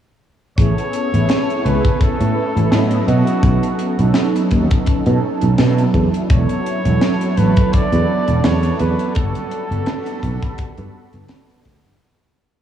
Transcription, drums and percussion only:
0.58 kick loud
0.58 closed hi-hat loud
0.78 closed hi-hat soft
0.93 closed hi-hat medium
1.14 closed hi-hat medium
1.29 snare loud
1.29 closed hi-hat loud
1.50 closed hi-hat medium
1.66 closed hi-hat medium
1.85 kick loud
1.85 closed hi-hat medium
2.01 kick loud
2.01 closed hi-hat loud
2.21 closed hi-hat medium
2.57 closed hi-hat medium
2.72 snare loud
2.72 closed hi-hat medium
2.91 closed hi-hat medium
3.08 closed hi-hat medium
3.27 closed hi-hat medium
3.43 kick loud
3.43 closed hi-hat medium
3.63 closed hi-hat medium
3.79 closed hi-hat medium
3.99 closed hi-hat medium
4.14 snare loud
4.14 closed hi-hat medium
4.36 closed hi-hat medium
4.51 kick medium
4.51 closed hi-hat medium
4.71 kick loud
4.71 closed hi-hat medium
4.86 kick loud
4.86 closed hi-hat medium
5.06 closed hi-hat soft
5.41 closed hi-hat medium
5.58 snare loud
5.58 closed hi-hat loud
5.78 closed hi-hat medium
5.94 kick medium
5.94 closed hi-hat medium
6.14 closed hi-hat medium
6.30 kick loud
6.30 closed hi-hat loud
6.49 closed hi-hat soft
6.66 closed hi-hat medium
6.85 closed hi-hat medium
7.01 snare loud
7.01 closed hi-hat medium
7.21 closed hi-hat medium
7.37 closed hi-hat medium
7.56 kick loud
7.56 closed hi-hat medium
7.73 kick loud
7.73 closed hi-hat loud
7.92 closed hi-hat medium
8.28 closed hi-hat medium
8.44 snare loud
8.44 closed hi-hat medium
8.63 closed hi-hat medium
8.79 closed hi-hat medium
8.99 closed hi-hat medium
9.15 kick loud
9.15 closed hi-hat medium
9.35 closed hi-hat medium
9.51 closed hi-hat medium
9.72 closed hi-hat medium
9.86 snare loud
9.86 closed hi-hat medium
10.06 closed hi-hat medium
10.23 kick medium
10.23 closed hi-hat medium
10.42 kick loud
10.42 closed hi-hat medium
10.58 kick loud
10.58 closed hi-hat loud
10.78 closed hi-hat soft
11.13 closed hi-hat medium
11.28 snare loud
11.28 closed hi-hat loud
11.49 closed hi-hat medium
11.65 kick medium
11.65 closed hi-hat medium
11.85 closed hi-hat medium

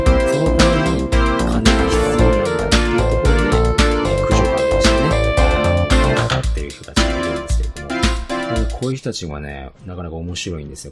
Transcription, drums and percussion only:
0.06 kick loud
0.06 closed hi-hat medium
0.20 closed hi-hat medium
0.32 closed hi-hat medium
0.32 tambourine medium
0.46 closed hi-hat medium
0.59 kick loud
0.59 snare loud
0.59 clap loud
0.59 closed hi-hat medium
0.59 tambourine medium
0.73 closed hi-hat medium
0.86 closed hi-hat medium
0.86 tambourine medium
0.99 closed hi-hat medium
1.12 kick loud
1.12 closed hi-hat medium
1.12 tambourine medium
1.26 closed hi-hat soft
1.39 closed hi-hat medium
1.52 closed hi-hat soft
1.65 kick loud
1.65 snare loud
1.65 clap medium
1.65 closed hi-hat medium
1.65 tambourine medium
1.79 closed hi-hat medium
1.92 open hi-hat medium
1.92 tambourine medium
2.05 closed hi-hat medium
2.19 kick loud
2.19 closed hi-hat loud
2.19 tambourine soft
2.33 closed hi-hat medium
2.45 closed hi-hat medium
2.45 tambourine medium
2.59 closed hi-hat medium
2.71 kick loud
2.71 snare loud
2.71 clap medium
2.71 closed hi-hat medium
2.71 tambourine loud
2.85 closed hi-hat medium
2.98 closed hi-hat medium
2.98 tambourine medium
3.11 closed hi-hat medium
3.25 kick loud
3.25 closed hi-hat loud
3.25 tambourine medium
3.39 closed hi-hat medium
3.52 closed hi-hat medium
3.52 tambourine soft
3.65 closed hi-hat medium
3.78 kick loud
3.78 snare loud
3.78 clap medium
3.78 closed hi-hat loud
3.78 tambourine medium
3.91 closed hi-hat medium
4.05 open hi-hat medium
4.05 tambourine soft
4.18 closed hi-hat medium
4.31 kick loud
4.31 closed hi-hat medium
4.31 tambourine soft
4.45 closed hi-hat medium
4.58 closed hi-hat medium
4.58 tambourine medium
4.71 closed hi-hat medium
4.84 kick loud
4.84 snare loud
4.84 clap loud
4.84 closed hi-hat medium
4.84 tambourine loud
4.98 closed hi-hat medium
5.11 closed hi-hat medium
5.11 tambourine medium
5.24 closed hi-hat medium
5.37 kick loud
5.37 closed hi-hat loud
5.37 tambourine medium
5.51 closed hi-hat medium
5.64 closed hi-hat medium
5.64 tambourine soft
5.77 closed hi-hat soft
5.90 kick loud
5.90 clap medium
5.90 closed hi-hat medium
5.90 tambourine loud
6.04 closed hi-hat medium
6.17 clap medium
6.17 open hi-hat medium
6.17 tambourine medium
6.30 clap medium
6.30 closed hi-hat soft
6.44 kick medium
6.44 closed hi-hat medium
6.44 tambourine soft
6.57 closed hi-hat soft
6.70 closed hi-hat medium
6.70 tambourine soft
6.84 closed hi-hat medium
6.96 kick loud
6.96 snare loud
6.96 clap medium
6.96 closed hi-hat medium
6.96 tambourine medium
7.10 closed hi-hat soft
7.23 closed hi-hat medium
7.23 tambourine medium
7.36 closed hi-hat soft
7.49 kick loud
7.49 closed hi-hat medium
7.49 tambourine soft
7.63 closed hi-hat medium
7.77 closed hi-hat medium
7.90 closed hi-hat soft
8.02 kick loud
8.02 snare loud
8.02 clap medium
8.02 closed hi-hat medium
8.02 tambourine medium
8.16 closed hi-hat medium
8.29 closed hi-hat medium
8.29 tambourine soft
8.43 closed hi-hat soft
8.56 kick medium
8.56 closed hi-hat medium
8.56 tambourine soft
8.70 closed hi-hat medium
8.82 closed hi-hat medium
8.82 tambourine medium

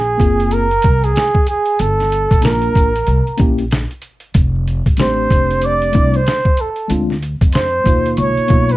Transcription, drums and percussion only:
0.20 kick medium
0.20 closed hi-hat medium
0.40 closed hi-hat medium
0.51 closed hi-hat medium
0.71 closed hi-hat soft
0.82 kick medium
0.82 closed hi-hat medium
1.04 closed hi-hat medium
1.16 snare loud
1.16 closed hi-hat medium
1.35 kick medium
1.47 closed hi-hat medium
1.66 closed hi-hat medium
1.79 closed hi-hat medium
2.00 snare soft
2.00 closed hi-hat soft
2.12 closed hi-hat medium
2.31 kick medium
2.31 closed hi-hat medium
2.42 snare loud
2.42 closed hi-hat medium
2.62 closed hi-hat soft
2.75 kick medium
2.75 closed hi-hat medium
2.96 closed hi-hat medium
3.07 closed hi-hat medium
3.27 closed hi-hat soft
3.38 kick medium
3.38 closed hi-hat medium
3.58 closed hi-hat medium
3.71 snare loud
3.71 closed hi-hat medium
3.91 closed hi-hat soft
4.02 closed hi-hat medium
4.20 closed hi-hat soft
4.34 kick loud
4.34 closed hi-hat medium
4.68 closed hi-hat medium
4.86 kick medium
4.86 closed hi-hat soft
4.97 snare loud
4.97 closed hi-hat medium
5.30 kick medium
5.30 closed hi-hat medium
5.51 closed hi-hat medium
5.62 closed hi-hat medium
5.82 closed hi-hat soft
5.93 kick medium
5.93 closed hi-hat medium
6.14 closed hi-hat soft
6.26 snare loud
6.26 closed hi-hat medium
6.45 kick medium
6.57 closed hi-hat medium
6.76 closed hi-hat soft
6.90 closed hi-hat medium
7.10 snare soft
7.22 closed hi-hat medium
7.41 kick medium
7.41 closed hi-hat medium
7.53 snare loud
7.53 closed hi-hat medium
7.86 kick medium
7.86 closed hi-hat medium
8.06 closed hi-hat medium
8.17 closed hi-hat medium
8.37 closed hi-hat soft
8.48 kick medium
8.48 closed hi-hat medium
8.69 closed hi-hat medium

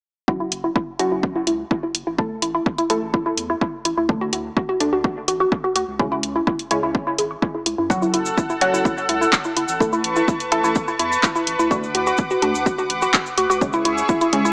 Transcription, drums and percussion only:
0.28 kick loud
0.52 closed hi-hat loud
0.76 kick loud
0.99 closed hi-hat loud
1.23 kick loud
1.47 closed hi-hat medium
1.71 kick loud
1.95 closed hi-hat loud
2.18 kick loud
2.42 closed hi-hat loud
2.66 kick loud
2.78 closed hi-hat medium
2.90 closed hi-hat loud
3.14 kick loud
3.38 closed hi-hat loud
3.61 kick loud
3.85 closed hi-hat loud
4.09 kick loud
4.33 closed hi-hat loud
4.57 kick loud
4.80 closed hi-hat loud
5.04 kick loud
5.28 closed hi-hat loud
5.52 kick loud
5.76 closed hi-hat loud
5.99 kick loud
6.23 closed hi-hat loud
6.47 kick loud
6.59 closed hi-hat medium
6.71 closed hi-hat loud
6.95 kick loud
7.18 closed hi-hat loud
7.42 kick loud
7.66 closed hi-hat loud
7.90 kick loud
7.90 cabasa medium
8.02 cabasa soft
8.14 closed hi-hat loud
8.26 cabasa medium
8.38 kick loud
8.38 cabasa medium
8.50 cabasa soft
8.61 closed hi-hat loud
8.74 cabasa medium
8.85 kick loud
8.85 cabasa medium
8.98 cabasa soft
9.09 closed hi-hat loud
9.22 cabasa medium
9.33 kick loud
9.33 clap loud
9.33 cabasa medium
9.44 cabasa soft
9.57 closed hi-hat loud
9.68 cabasa medium
9.80 kick loud
9.80 cabasa medium
9.93 cabasa soft
10.04 closed hi-hat loud
10.16 cabasa medium
10.28 kick loud
10.28 cabasa medium
10.40 closed hi-hat medium
10.40 cabasa soft
10.52 closed hi-hat medium
10.64 cabasa medium
10.75 kick loud
10.75 cabasa medium
10.88 cabasa soft
10.99 closed hi-hat loud
11.12 cabasa medium
11.23 kick loud
11.23 clap loud
11.23 cabasa medium
11.36 cabasa soft
11.47 closed hi-hat loud
11.60 cabasa medium
11.71 kick loud
11.71 cabasa medium
11.83 cabasa soft
11.95 closed hi-hat loud
12.07 cabasa medium
12.18 kick loud
12.18 cabasa medium
12.31 cabasa soft
12.42 closed hi-hat loud
12.55 cabasa medium
12.66 kick loud
12.66 cabasa medium
12.78 cabasa soft
12.90 closed hi-hat loud
13.02 cabasa medium
13.14 kick loud
13.14 clap loud
13.14 cabasa medium
13.26 cabasa soft
13.38 closed hi-hat loud
13.51 cabasa medium
13.61 kick loud
13.61 cabasa medium
13.73 cabasa soft
13.85 closed hi-hat loud
13.98 cabasa medium
14.09 kick loud
14.09 cabasa medium
14.21 closed hi-hat medium
14.21 cabasa soft
14.33 closed hi-hat loud
14.45 cabasa medium

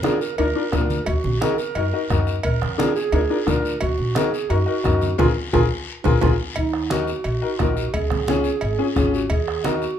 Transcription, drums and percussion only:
0.03 bombo rim medium
0.03 high conga medium
0.03 short guiro medium
0.21 short guiro medium
0.38 cowbell medium
0.38 high conga soft
0.38 long guiro medium
0.72 bombo low medium
0.72 bombo rim medium
0.72 high conga medium
0.72 low conga medium
0.72 low timbale medium
0.72 short guiro medium
0.90 high conga medium
0.90 short guiro medium
1.06 bombo low medium
1.06 cowbell loud
1.06 high conga soft
1.06 long guiro medium
1.24 high conga medium
1.41 bombo rim medium
1.41 high conga loud
1.41 short guiro medium
1.58 short guiro medium
1.75 cowbell medium
1.75 high conga soft
1.75 long guiro medium
2.10 bombo low medium
2.10 bombo rim medium
2.10 high conga medium
2.10 short guiro medium
2.27 short guiro medium
2.43 bombo low medium
2.43 cowbell loud
2.43 high conga soft
2.43 long guiro medium
2.62 bombo rim medium
2.62 high conga medium
2.79 bombo rim medium
2.79 high conga loud
2.79 short guiro medium
2.96 short guiro medium
3.12 cowbell medium
3.12 high conga soft
3.12 long guiro medium
3.47 bombo low medium
3.47 bombo rim medium
3.47 high conga medium
3.47 low conga medium
3.47 short guiro medium
3.65 short guiro medium
3.81 bombo low medium
3.81 cowbell loud
3.81 high conga soft
3.81 long guiro medium
4.15 bombo rim medium
4.15 high conga loud
4.15 short guiro medium
4.34 short guiro medium
4.50 cowbell medium
4.50 high conga soft
4.50 long guiro medium
4.84 bombo low medium
4.84 bombo rim medium
4.84 high conga medium
4.84 short guiro medium
5.01 high conga medium
5.01 short guiro medium
5.18 bombo low loud
5.18 high conga loud
5.18 high timbale loud
5.18 long guiro loud
5.53 bombo low medium
5.53 high conga loud
5.53 high timbale loud
5.53 long guiro medium
6.04 bombo low loud
6.04 high conga medium
6.04 high timbale loud
6.04 long guiro loud
6.21 bombo low loud
6.21 high conga loud
6.21 high timbale loud
6.21 long guiro loud
6.56 bombo low medium
6.56 cowbell loud
6.56 high conga soft
6.56 long guiro medium
6.73 bombo rim medium
6.90 bombo rim medium
6.90 high conga loud
6.90 short guiro medium
7.07 short guiro medium
7.24 cowbell medium
7.24 high conga soft
7.24 long guiro medium
7.59 bombo low medium
7.59 bombo rim medium
7.59 high conga medium
7.59 low timbale medium
7.59 short guiro medium
7.77 short guiro medium
7.94 bombo low medium
7.94 cowbell loud
7.94 high conga soft
7.94 long guiro medium
8.10 bombo rim medium
8.10 high conga medium
8.10 low conga medium
8.28 bombo rim medium
8.28 high conga loud
8.28 short guiro medium
8.44 short guiro medium
8.61 cowbell medium
8.61 high conga soft
8.61 long guiro medium
8.96 bombo low medium
8.96 bombo rim medium
8.96 high conga medium
8.96 low conga medium
8.96 short guiro medium
9.14 short guiro medium
9.30 bombo low medium
9.30 cowbell loud
9.30 high conga soft
9.30 long guiro medium
9.48 bombo rim medium
9.64 bombo rim medium
9.64 high conga medium
9.64 short guiro medium
9.82 short guiro medium

